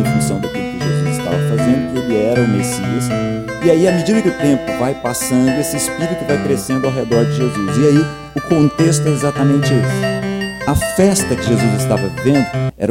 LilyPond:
<<
  \new Staff \with { instrumentName = "Harpsichord" } { \time 4/4 \key c \major \tempo 4 = 76 f''8 b'8 b''8 b'8 e''8 b'8 g''8 b'8 | e''8 c''8 a''8 c''8 e''8 c''8 a''8 c''8 | g''8 d''8 b''8 d''8 g''8 d''8 b''8 d''8 | bes''16 c''16 <e'' bes''>16 g16 bes''16 c''16 <e'' bes''>16 g16 a''16 c''16 <f'' a''>16 c16 a''16 c''16 <f'' a''>16 c16 | }
  \new Staff \with { instrumentName = "Harpsichord" } { \clef bass \time 4/4 \key c \major \tuplet 3/2 { d,8 r8 b8 d8 b8 d8 e,8 r8 b8 b,8 b8 b,8 } | \tuplet 3/2 { a,8 r8 c'8 e8 c'8 e8 c'8 r8 c'8 e8 c'8 e8 } | \tuplet 3/2 { g,8 r8 d'8 d8 d'8 d8 d'8 r8 d'8 d8 d'8 d8 } | \tuplet 3/2 { c8 g8 r8 } r4 \tuplet 3/2 { f,8 c8 r8 } r4 | }
>>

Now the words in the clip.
em função daquilo que Jesus estava fazendo, que ele era o Messias. E aí, à medida que o tempo vai passando, esse espírito vai crescendo ao redor de Jesus. E aí, o contexto é exatamente esse. A festa que Jesus estava vivendo era